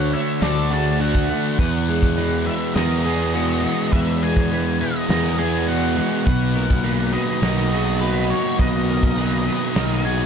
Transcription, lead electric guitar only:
0, 0, Header, 1, 2, 480
1, 0, Start_track
1, 0, Tempo, 584226
1, 1306, Time_signature, 4, 2, 24, 8
1, 8429, End_track
2, 0, Start_track
2, 0, Title_t, "Lead electric guitar"
2, 0, Program_c, 0, 29
2, 0, Note_on_c, 0, 78, 85
2, 111, Note_on_c, 0, 76, 84
2, 113, Note_off_c, 0, 78, 0
2, 348, Note_off_c, 0, 76, 0
2, 351, Note_on_c, 0, 74, 85
2, 595, Note_off_c, 0, 74, 0
2, 596, Note_on_c, 0, 81, 86
2, 830, Note_off_c, 0, 81, 0
2, 834, Note_on_c, 0, 78, 86
2, 1299, Note_off_c, 0, 78, 0
2, 1308, Note_on_c, 0, 78, 103
2, 2027, Note_on_c, 0, 76, 83
2, 2051, Note_off_c, 0, 78, 0
2, 2259, Note_off_c, 0, 76, 0
2, 2263, Note_on_c, 0, 75, 92
2, 3225, Note_off_c, 0, 75, 0
2, 3228, Note_on_c, 0, 76, 98
2, 3474, Note_on_c, 0, 80, 84
2, 3476, Note_off_c, 0, 76, 0
2, 3951, Note_on_c, 0, 75, 87
2, 3966, Note_off_c, 0, 80, 0
2, 4426, Note_on_c, 0, 80, 82
2, 4445, Note_off_c, 0, 75, 0
2, 4667, Note_off_c, 0, 80, 0
2, 4671, Note_on_c, 0, 78, 88
2, 5132, Note_off_c, 0, 78, 0
2, 5142, Note_on_c, 0, 78, 93
2, 5859, Note_on_c, 0, 75, 87
2, 5886, Note_off_c, 0, 78, 0
2, 6578, Note_on_c, 0, 71, 77
2, 6604, Note_off_c, 0, 75, 0
2, 6805, Note_off_c, 0, 71, 0
2, 6819, Note_on_c, 0, 73, 73
2, 7058, Note_off_c, 0, 73, 0
2, 7062, Note_on_c, 0, 75, 86
2, 8256, Note_on_c, 0, 80, 75
2, 8429, Note_off_c, 0, 75, 0
2, 8429, Note_off_c, 0, 80, 0
2, 8429, End_track
0, 0, End_of_file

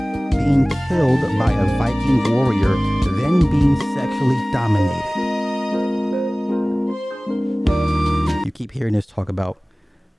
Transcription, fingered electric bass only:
0, 0, Header, 1, 3, 480
1, 0, Start_track
1, 0, Tempo, 773196
1, 918, Time_signature, 4, 2, 24, 8
1, 5238, End_track
2, 0, Start_track
2, 0, Title_t, "Fingered electric bass"
2, 0, Program_c, 0, 33
2, 200, Note_on_c, 0, 31, 77
2, 437, Note_off_c, 0, 31, 0
2, 437, Note_on_c, 0, 29, 89
2, 850, Note_off_c, 0, 29, 0
2, 914, Note_on_c, 0, 34, 93
2, 1328, Note_off_c, 0, 34, 0
2, 1636, Note_on_c, 0, 32, 81
2, 1843, Note_off_c, 0, 32, 0
2, 2120, Note_on_c, 0, 29, 78
2, 2326, Note_off_c, 0, 29, 0
2, 4763, Note_on_c, 0, 39, 103
2, 5174, Note_off_c, 0, 39, 0
2, 5238, End_track
3, 0, Start_track
3, 0, Title_t, "Muted fingered electric bass strokes"
3, 91, Note_on_c, 9, 29, 44
3, 154, Note_off_c, 9, 29, 0
3, 1530, Note_on_c, 9, 29, 46
3, 1592, Note_off_c, 9, 29, 0
3, 2011, Note_on_c, 9, 29, 44
3, 2073, Note_off_c, 9, 29, 0
3, 5238, End_track
0, 0, End_of_file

